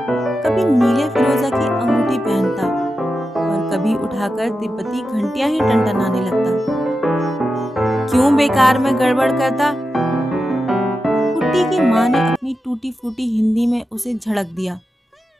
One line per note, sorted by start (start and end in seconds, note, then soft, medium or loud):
0.00 0.40 B3 medium
0.08 0.30 B2 medium
0.08 0.30 B4 medium
0.08 0.25 E5 medium
0.26 0.43 D5 medium
0.44 1.14 A2 medium
0.44 0.67 A3 medium
0.44 0.67 C#5 medium
0.44 1.14 E5 medium
0.80 1.03 C#4 medium
0.80 1.03 G4 medium
1.15 1.38 C3 medium
1.15 1.38 B3 medium
1.15 1.38 A4 medium
1.15 1.38 D5 medium
1.52 1.75 A2 medium
1.52 1.75 C4 medium
1.52 1.70 G4 medium
1.52 2.59 E5 medium
1.70 1.88 F4 medium
1.88 2.11 B2 medium
1.88 2.11 D4 medium
1.88 2.06 E4 medium
2.06 2.24 G4 medium
2.25 2.48 C3 medium
2.25 2.48 E4 medium
2.25 2.43 A4 medium
2.44 2.61 B4 medium
2.62 2.85 D3 medium
2.62 2.85 F4 medium
2.62 2.85 A4 medium
2.62 3.34 F5 medium
2.98 3.21 E3 medium
2.98 3.21 C4 medium
2.98 3.22 G4 medium
3.35 5.17 E3 medium
3.35 3.58 E4 medium
3.35 5.17 G#4 medium
3.35 5.17 E5 medium
3.72 3.90 D4 medium
3.92 4.10 C4 medium
4.10 4.28 B3 medium
4.28 4.46 A3 medium
4.49 4.66 G#3 medium
4.66 4.84 A3 medium
4.85 5.03 B3 medium
5.05 5.22 C4 medium
5.23 5.40 D4 medium
5.42 5.59 C4 medium
5.59 5.82 A2 medium
5.59 5.77 A3 medium
5.59 5.82 A4 medium
5.59 6.30 C5 medium
5.77 5.95 B3 medium
5.95 6.18 B2 medium
5.95 6.13 C4 medium
5.95 6.18 G4 medium
6.13 6.31 B3 medium
6.32 6.54 C3 medium
6.32 6.55 A3 medium
6.32 7.02 A4 medium
6.32 6.54 E5 medium
6.67 6.90 D3 medium
6.67 6.90 C4 medium
6.67 6.86 D5 medium
6.86 7.04 C5 medium
7.03 7.26 E3 medium
7.03 7.75 D4 medium
7.03 7.26 G#4 medium
7.03 7.74 B4 medium
7.40 7.63 B2 medium
7.40 7.63 G#4 medium
7.76 7.99 A2 medium
7.76 7.95 E4 medium
7.76 9.18 A4 medium
7.76 8.47 C5 medium
7.95 8.13 C4 medium
8.12 8.35 G2 medium
8.12 8.30 B3 medium
8.31 8.49 A3 medium
8.49 8.72 A2 medium
8.49 8.67 G3 medium
8.49 9.20 D5 medium
8.66 8.85 B3 medium
8.86 9.09 B2 medium
8.86 9.04 C4 medium
9.04 9.22 D4 medium
9.21 9.92 C3 medium
9.21 9.92 E4 medium
9.21 9.92 G4 medium
9.21 9.92 E5 medium
9.95 10.13 B2 medium
9.95 10.18 E3 medium
9.95 10.66 G5 medium
10.12 10.31 C3 medium
10.31 10.49 D3 medium
10.31 10.54 F#3 medium
10.49 10.67 C3 medium
10.68 10.91 B2 medium
10.68 10.91 G3 medium
10.68 10.91 F#5 medium
11.04 11.27 D3 medium
11.04 11.27 A3 medium
11.04 11.27 E5 medium
11.41 12.12 D#3 medium
11.41 11.64 B3 medium
11.41 11.59 D#5 medium
11.59 11.77 F#5 medium
11.78 12.00 F#3 medium
11.78 11.95 E5 medium
11.96 12.14 F#5 medium
12.14 12.32 E3 medium
12.14 12.36 G5 medium
12.32 12.36 C3 medium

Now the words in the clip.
कभी नीले फिरोजा की अंगूठी पहनता और कभी उठाकर तिब्बती घंटियाँ ही टनटनाने लगता। क्यों बेकार में गड़बड़ करता? पुट्टी की माँ ने अपनी टूटी फूटी हिंदी में उसे झड़क दिया।